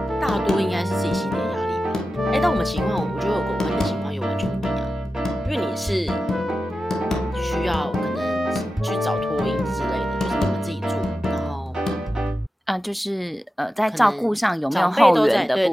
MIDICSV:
0, 0, Header, 1, 6, 480
1, 0, Start_track
1, 0, Key_signature, 0, "major"
1, 0, Tempo, 413223
1, 1782, Time_signature, 4, 2, 24, 8
1, 14482, End_track
2, 0, Start_track
2, 0, Title_t, "Trumpet"
2, 0, Program_c, 0, 56
2, 104, Note_on_c, 0, 69, 79
2, 828, Note_on_c, 0, 70, 86
2, 846, Note_off_c, 0, 69, 0
2, 1557, Note_on_c, 0, 72, 95
2, 1574, Note_off_c, 0, 70, 0
2, 1788, Note_on_c, 0, 69, 99
2, 1805, Note_off_c, 0, 72, 0
2, 2265, Note_off_c, 0, 69, 0
2, 2508, Note_on_c, 0, 74, 99
2, 3179, Note_off_c, 0, 74, 0
2, 3239, Note_on_c, 0, 72, 83
2, 3455, Note_off_c, 0, 72, 0
2, 3474, Note_on_c, 0, 70, 98
2, 4864, Note_off_c, 0, 70, 0
2, 7323, Note_on_c, 0, 71, 89
2, 7762, Note_off_c, 0, 71, 0
2, 7794, Note_on_c, 0, 69, 84
2, 8463, Note_off_c, 0, 69, 0
2, 8512, Note_on_c, 0, 71, 92
2, 9182, Note_off_c, 0, 71, 0
2, 9237, Note_on_c, 0, 72, 96
2, 9479, Note_on_c, 0, 75, 112
2, 9497, Note_off_c, 0, 72, 0
2, 9952, Note_off_c, 0, 75, 0
2, 10227, Note_on_c, 0, 74, 94
2, 10942, Note_on_c, 0, 72, 89
2, 10959, Note_off_c, 0, 74, 0
2, 11183, Note_on_c, 0, 70, 92
2, 11200, Note_off_c, 0, 72, 0
2, 12600, Note_off_c, 0, 70, 0
2, 14482, End_track
3, 0, Start_track
3, 0, Title_t, "Upright piano"
3, 0, Program_c, 1, 0
3, 0, Note_on_c, 1, 58, 70
3, 0, Note_on_c, 1, 62, 64
3, 0, Note_on_c, 1, 64, 76
3, 265, Note_off_c, 1, 58, 0
3, 270, Note_off_c, 1, 62, 0
3, 275, Note_off_c, 1, 64, 0
3, 433, Note_on_c, 1, 58, 73
3, 448, Note_on_c, 1, 62, 71
3, 453, Note_on_c, 1, 64, 83
3, 867, Note_off_c, 1, 58, 0
3, 874, Note_off_c, 1, 62, 0
3, 877, Note_off_c, 1, 64, 0
3, 1052, Note_on_c, 1, 58, 68
3, 1059, Note_on_c, 1, 62, 62
3, 1070, Note_on_c, 1, 64, 78
3, 1393, Note_off_c, 1, 58, 0
3, 1396, Note_off_c, 1, 62, 0
3, 1402, Note_off_c, 1, 64, 0
3, 1521, Note_on_c, 1, 58, 68
3, 1529, Note_on_c, 1, 62, 63
3, 1539, Note_on_c, 1, 64, 79
3, 1771, Note_off_c, 1, 58, 0
3, 1775, Note_off_c, 1, 62, 0
3, 1780, Note_off_c, 1, 64, 0
3, 2130, Note_on_c, 1, 57, 70
3, 2143, Note_on_c, 1, 63, 68
3, 2150, Note_on_c, 1, 67, 76
3, 2472, Note_off_c, 1, 57, 0
3, 2479, Note_off_c, 1, 63, 0
3, 2482, Note_off_c, 1, 67, 0
3, 2614, Note_on_c, 1, 57, 72
3, 2624, Note_on_c, 1, 63, 62
3, 2632, Note_on_c, 1, 67, 77
3, 3039, Note_off_c, 1, 57, 0
3, 3044, Note_off_c, 1, 63, 0
3, 3048, Note_off_c, 1, 67, 0
3, 3206, Note_on_c, 1, 57, 71
3, 3217, Note_on_c, 1, 63, 65
3, 3227, Note_on_c, 1, 67, 78
3, 3551, Note_off_c, 1, 57, 0
3, 3556, Note_off_c, 1, 63, 0
3, 3561, Note_off_c, 1, 67, 0
3, 3690, Note_on_c, 1, 58, 73
3, 3696, Note_on_c, 1, 62, 64
3, 3703, Note_on_c, 1, 64, 78
3, 4117, Note_off_c, 1, 58, 0
3, 4120, Note_off_c, 1, 62, 0
3, 4124, Note_off_c, 1, 64, 0
3, 4289, Note_on_c, 1, 58, 91
3, 4299, Note_on_c, 1, 62, 84
3, 4312, Note_on_c, 1, 64, 99
3, 4717, Note_off_c, 1, 58, 0
3, 4722, Note_off_c, 1, 62, 0
3, 4728, Note_off_c, 1, 64, 0
3, 4894, Note_on_c, 1, 58, 81
3, 4897, Note_on_c, 1, 62, 77
3, 4908, Note_on_c, 1, 64, 93
3, 5235, Note_off_c, 1, 58, 0
3, 5237, Note_off_c, 1, 62, 0
3, 5242, Note_off_c, 1, 64, 0
3, 5379, Note_on_c, 1, 58, 80
3, 5387, Note_on_c, 1, 62, 77
3, 5398, Note_on_c, 1, 64, 96
3, 5802, Note_off_c, 1, 58, 0
3, 5806, Note_off_c, 1, 62, 0
3, 5812, Note_off_c, 1, 64, 0
3, 5978, Note_on_c, 1, 58, 79
3, 5992, Note_on_c, 1, 62, 81
3, 6002, Note_on_c, 1, 64, 91
3, 6318, Note_off_c, 1, 58, 0
3, 6325, Note_off_c, 1, 62, 0
3, 6330, Note_off_c, 1, 64, 0
3, 6449, Note_on_c, 1, 58, 79
3, 6460, Note_on_c, 1, 62, 74
3, 6471, Note_on_c, 1, 64, 93
3, 6878, Note_off_c, 1, 58, 0
3, 6883, Note_off_c, 1, 62, 0
3, 6889, Note_off_c, 1, 64, 0
3, 7059, Note_on_c, 1, 58, 84
3, 7067, Note_on_c, 1, 62, 74
3, 7079, Note_on_c, 1, 64, 91
3, 7398, Note_off_c, 1, 58, 0
3, 7403, Note_off_c, 1, 62, 0
3, 7408, Note_off_c, 1, 64, 0
3, 7526, Note_on_c, 1, 57, 69
3, 7534, Note_on_c, 1, 63, 64
3, 7544, Note_on_c, 1, 67, 76
3, 7956, Note_off_c, 1, 57, 0
3, 7960, Note_off_c, 1, 63, 0
3, 7965, Note_off_c, 1, 67, 0
3, 8129, Note_on_c, 1, 57, 75
3, 8142, Note_on_c, 1, 63, 70
3, 8150, Note_on_c, 1, 67, 82
3, 8557, Note_off_c, 1, 57, 0
3, 8564, Note_off_c, 1, 63, 0
3, 8568, Note_off_c, 1, 67, 0
3, 8725, Note_on_c, 1, 57, 73
3, 8733, Note_on_c, 1, 63, 65
3, 8748, Note_on_c, 1, 67, 74
3, 9071, Note_off_c, 1, 57, 0
3, 9075, Note_off_c, 1, 63, 0
3, 9083, Note_off_c, 1, 67, 0
3, 9219, Note_on_c, 1, 57, 69
3, 9227, Note_on_c, 1, 63, 61
3, 9237, Note_on_c, 1, 67, 76
3, 9642, Note_off_c, 1, 57, 0
3, 9646, Note_off_c, 1, 63, 0
3, 9651, Note_off_c, 1, 67, 0
3, 9817, Note_on_c, 1, 57, 73
3, 9835, Note_on_c, 1, 63, 64
3, 9838, Note_on_c, 1, 67, 79
3, 10157, Note_off_c, 1, 57, 0
3, 10165, Note_off_c, 1, 63, 0
3, 10167, Note_off_c, 1, 67, 0
3, 10298, Note_on_c, 1, 57, 72
3, 10305, Note_on_c, 1, 63, 61
3, 10315, Note_on_c, 1, 67, 79
3, 10721, Note_off_c, 1, 57, 0
3, 10724, Note_off_c, 1, 63, 0
3, 10729, Note_off_c, 1, 67, 0
3, 10893, Note_on_c, 1, 57, 70
3, 10897, Note_on_c, 1, 63, 68
3, 10908, Note_on_c, 1, 67, 76
3, 11234, Note_off_c, 1, 57, 0
3, 11236, Note_off_c, 1, 63, 0
3, 11242, Note_off_c, 1, 67, 0
3, 11377, Note_on_c, 1, 58, 75
3, 11384, Note_on_c, 1, 62, 67
3, 11394, Note_on_c, 1, 64, 81
3, 11799, Note_off_c, 1, 58, 0
3, 11802, Note_off_c, 1, 62, 0
3, 11808, Note_off_c, 1, 64, 0
3, 11961, Note_on_c, 1, 58, 95
3, 11976, Note_on_c, 1, 62, 87
3, 11986, Note_on_c, 1, 64, 103
3, 12390, Note_off_c, 1, 58, 0
3, 12398, Note_off_c, 1, 62, 0
3, 12403, Note_off_c, 1, 64, 0
3, 12572, Note_on_c, 1, 58, 90
3, 12583, Note_on_c, 1, 62, 74
3, 12589, Note_on_c, 1, 64, 94
3, 12911, Note_off_c, 1, 58, 0
3, 12917, Note_off_c, 1, 62, 0
3, 12920, Note_off_c, 1, 64, 0
3, 13051, Note_on_c, 1, 58, 84
3, 13061, Note_on_c, 1, 62, 71
3, 13068, Note_on_c, 1, 64, 95
3, 13295, Note_off_c, 1, 58, 0
3, 13299, Note_off_c, 1, 62, 0
3, 13303, Note_off_c, 1, 64, 0
3, 13643, Note_on_c, 1, 59, 87
3, 13651, Note_on_c, 1, 62, 83
3, 13665, Note_on_c, 1, 67, 96
3, 13985, Note_off_c, 1, 59, 0
3, 13989, Note_off_c, 1, 62, 0
3, 13996, Note_off_c, 1, 67, 0
3, 14114, Note_on_c, 1, 59, 83
3, 14125, Note_on_c, 1, 62, 79
3, 14133, Note_on_c, 1, 67, 88
3, 14245, Note_off_c, 1, 59, 0
3, 14250, Note_off_c, 1, 62, 0
3, 14254, Note_off_c, 1, 67, 0
3, 14482, End_track
4, 0, Start_track
4, 0, Title_t, "Trombone"
4, 0, Program_c, 2, 57
4, 90, Note_on_c, 2, 52, 70
4, 812, Note_on_c, 2, 55, 74
4, 829, Note_off_c, 2, 52, 0
4, 1548, Note_on_c, 2, 57, 77
4, 1565, Note_off_c, 2, 55, 0
4, 1784, Note_on_c, 2, 53, 76
4, 1802, Note_off_c, 2, 57, 0
4, 2263, Note_off_c, 2, 53, 0
4, 2503, Note_on_c, 2, 57, 99
4, 3177, Note_off_c, 2, 57, 0
4, 3218, Note_on_c, 2, 57, 78
4, 3443, Note_off_c, 2, 57, 0
4, 3450, Note_on_c, 2, 55, 80
4, 4851, Note_off_c, 2, 55, 0
4, 7306, Note_on_c, 2, 53, 69
4, 7752, Note_off_c, 2, 53, 0
4, 7786, Note_on_c, 2, 53, 73
4, 8459, Note_off_c, 2, 53, 0
4, 8539, Note_on_c, 2, 53, 76
4, 9195, Note_off_c, 2, 53, 0
4, 9246, Note_on_c, 2, 57, 78
4, 9491, Note_on_c, 2, 60, 91
4, 9508, Note_off_c, 2, 57, 0
4, 9958, Note_off_c, 2, 60, 0
4, 10215, Note_on_c, 2, 57, 94
4, 10919, Note_off_c, 2, 57, 0
4, 10919, Note_on_c, 2, 57, 78
4, 11162, Note_on_c, 2, 55, 72
4, 11179, Note_off_c, 2, 57, 0
4, 12589, Note_off_c, 2, 55, 0
4, 14482, End_track
5, 0, Start_track
5, 0, Title_t, "Upright bass"
5, 0, Program_c, 3, 32
5, 0, Note_on_c, 3, 36, 77
5, 510, Note_off_c, 3, 36, 0
5, 565, Note_on_c, 3, 43, 91
5, 1247, Note_off_c, 3, 43, 0
5, 1293, Note_on_c, 3, 41, 83
5, 2428, Note_off_c, 3, 41, 0
5, 2489, Note_on_c, 3, 36, 87
5, 2942, Note_off_c, 3, 36, 0
5, 2967, Note_on_c, 3, 35, 73
5, 3198, Note_off_c, 3, 35, 0
5, 3212, Note_on_c, 3, 36, 87
5, 4348, Note_off_c, 3, 36, 0
5, 4414, Note_on_c, 3, 43, 91
5, 5093, Note_off_c, 3, 43, 0
5, 5139, Note_on_c, 3, 36, 85
5, 6272, Note_off_c, 3, 36, 0
5, 6331, Note_on_c, 3, 43, 84
5, 6784, Note_off_c, 3, 43, 0
5, 6813, Note_on_c, 3, 43, 68
5, 7042, Note_off_c, 3, 43, 0
5, 7052, Note_on_c, 3, 41, 84
5, 8189, Note_off_c, 3, 41, 0
5, 8255, Note_on_c, 3, 36, 86
5, 8934, Note_off_c, 3, 36, 0
5, 8980, Note_on_c, 3, 41, 84
5, 10111, Note_off_c, 3, 41, 0
5, 10184, Note_on_c, 3, 45, 94
5, 10630, Note_off_c, 3, 45, 0
5, 10657, Note_on_c, 3, 38, 73
5, 10883, Note_off_c, 3, 38, 0
5, 10899, Note_on_c, 3, 36, 81
5, 12029, Note_off_c, 3, 36, 0
5, 12099, Note_on_c, 3, 43, 90
5, 12772, Note_off_c, 3, 43, 0
5, 12812, Note_on_c, 3, 40, 86
5, 13942, Note_off_c, 3, 40, 0
5, 14013, Note_on_c, 3, 33, 90
5, 14459, Note_off_c, 3, 33, 0
5, 14482, End_track
6, 0, Start_track
6, 0, Title_t, "Drums"
6, 90, Note_on_c, 9, 63, 34
6, 207, Note_off_c, 9, 63, 0
6, 332, Note_on_c, 9, 63, 86
6, 448, Note_off_c, 9, 63, 0
6, 570, Note_on_c, 9, 63, 92
6, 686, Note_off_c, 9, 63, 0
6, 811, Note_on_c, 9, 63, 33
6, 927, Note_off_c, 9, 63, 0
6, 1055, Note_on_c, 9, 63, 33
6, 1171, Note_off_c, 9, 63, 0
6, 1293, Note_on_c, 9, 63, 79
6, 1409, Note_off_c, 9, 63, 0
6, 1532, Note_on_c, 9, 63, 77
6, 1648, Note_off_c, 9, 63, 0
6, 1780, Note_on_c, 9, 63, 34
6, 1896, Note_off_c, 9, 63, 0
6, 2021, Note_on_c, 9, 63, 32
6, 2137, Note_off_c, 9, 63, 0
6, 2262, Note_on_c, 9, 63, 82
6, 2378, Note_off_c, 9, 63, 0
6, 2742, Note_on_c, 9, 63, 30
6, 2858, Note_off_c, 9, 63, 0
6, 2976, Note_on_c, 9, 63, 34
6, 3092, Note_off_c, 9, 63, 0
6, 3225, Note_on_c, 9, 63, 80
6, 3341, Note_off_c, 9, 63, 0
6, 3457, Note_on_c, 9, 63, 79
6, 3573, Note_off_c, 9, 63, 0
6, 3709, Note_on_c, 9, 63, 34
6, 3825, Note_off_c, 9, 63, 0
6, 3947, Note_on_c, 9, 63, 34
6, 4063, Note_off_c, 9, 63, 0
6, 4184, Note_on_c, 9, 63, 89
6, 4300, Note_off_c, 9, 63, 0
6, 4420, Note_on_c, 9, 63, 92
6, 4536, Note_off_c, 9, 63, 0
6, 4666, Note_on_c, 9, 63, 32
6, 4782, Note_off_c, 9, 63, 0
6, 4901, Note_on_c, 9, 63, 34
6, 5017, Note_off_c, 9, 63, 0
6, 5144, Note_on_c, 9, 63, 76
6, 5260, Note_off_c, 9, 63, 0
6, 5382, Note_on_c, 9, 63, 76
6, 5499, Note_off_c, 9, 63, 0
6, 5627, Note_on_c, 9, 63, 34
6, 5743, Note_off_c, 9, 63, 0
6, 5870, Note_on_c, 9, 63, 34
6, 5986, Note_off_c, 9, 63, 0
6, 6102, Note_on_c, 9, 63, 78
6, 6218, Note_off_c, 9, 63, 0
6, 6588, Note_on_c, 9, 63, 31
6, 6705, Note_off_c, 9, 63, 0
6, 6827, Note_on_c, 9, 63, 35
6, 6943, Note_off_c, 9, 63, 0
6, 7067, Note_on_c, 9, 63, 79
6, 7184, Note_off_c, 9, 63, 0
6, 7305, Note_on_c, 9, 63, 84
6, 7421, Note_off_c, 9, 63, 0
6, 7547, Note_on_c, 9, 63, 33
6, 7663, Note_off_c, 9, 63, 0
6, 7783, Note_on_c, 9, 63, 33
6, 7900, Note_off_c, 9, 63, 0
6, 8024, Note_on_c, 9, 63, 87
6, 8140, Note_off_c, 9, 63, 0
6, 8261, Note_on_c, 9, 63, 95
6, 8377, Note_off_c, 9, 63, 0
6, 8505, Note_on_c, 9, 63, 31
6, 8621, Note_off_c, 9, 63, 0
6, 8746, Note_on_c, 9, 63, 31
6, 8862, Note_off_c, 9, 63, 0
6, 8987, Note_on_c, 9, 63, 78
6, 9103, Note_off_c, 9, 63, 0
6, 9224, Note_on_c, 9, 63, 83
6, 9340, Note_off_c, 9, 63, 0
6, 9463, Note_on_c, 9, 63, 34
6, 9579, Note_off_c, 9, 63, 0
6, 9708, Note_on_c, 9, 63, 35
6, 9824, Note_off_c, 9, 63, 0
6, 9940, Note_on_c, 9, 63, 84
6, 10056, Note_off_c, 9, 63, 0
6, 10423, Note_on_c, 9, 63, 32
6, 10539, Note_off_c, 9, 63, 0
6, 10661, Note_on_c, 9, 63, 31
6, 10777, Note_off_c, 9, 63, 0
6, 10905, Note_on_c, 9, 63, 76
6, 11021, Note_off_c, 9, 63, 0
6, 11139, Note_on_c, 9, 63, 80
6, 11255, Note_off_c, 9, 63, 0
6, 11377, Note_on_c, 9, 63, 36
6, 11493, Note_off_c, 9, 63, 0
6, 11625, Note_on_c, 9, 63, 35
6, 11741, Note_off_c, 9, 63, 0
6, 11859, Note_on_c, 9, 63, 85
6, 11975, Note_off_c, 9, 63, 0
6, 12099, Note_on_c, 9, 63, 94
6, 12215, Note_off_c, 9, 63, 0
6, 12348, Note_on_c, 9, 63, 33
6, 12464, Note_off_c, 9, 63, 0
6, 12582, Note_on_c, 9, 63, 33
6, 12698, Note_off_c, 9, 63, 0
6, 12819, Note_on_c, 9, 63, 79
6, 12935, Note_off_c, 9, 63, 0
6, 13058, Note_on_c, 9, 63, 78
6, 13174, Note_off_c, 9, 63, 0
6, 13309, Note_on_c, 9, 63, 35
6, 13425, Note_off_c, 9, 63, 0
6, 13544, Note_on_c, 9, 63, 33
6, 13660, Note_off_c, 9, 63, 0
6, 13783, Note_on_c, 9, 63, 89
6, 13900, Note_off_c, 9, 63, 0
6, 14251, Note_on_c, 9, 63, 32
6, 14367, Note_off_c, 9, 63, 0
6, 14482, End_track
0, 0, End_of_file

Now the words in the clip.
大多应该是自己心里的压力吧。哎，但我们情况，我觉得我我跟你的情况又完全不一样，因为你是需要可能。去找托婴之类的，就是你们自己住，然后啊，就是呃，在照顾上有没有后援的部分？